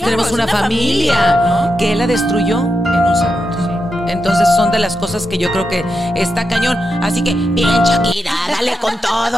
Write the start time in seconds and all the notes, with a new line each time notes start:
Already playing: C2 D#4 D#5 D#6
0.00 A3
0.37 C3
0.73 A3
1.08 A#1 F5 F6
1.45 F3
1.79 D4
2.13 F3 G5 G6
2.50 A#3
2.85 F2 F5 F6
3.21 A1 D#5 D#6
3.57 F3
3.92 F4
4.27 F3 F5 F6
4.65 C4
5.07 A2
5.45 A#1 A#5 A#6
5.83 F3
6.19 F4
6.54 F3 G5 G6
6.91 D4
7.27 F2
7.63 A#1 F5 F6
8.00 A3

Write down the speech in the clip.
Claro, tenemos una familia, familia, ¿no? que él la destruyó en un segundo. Sí. Entonces son de las cosas que yo creo que está cañón. Así que, bien, Shakira, dale con todo.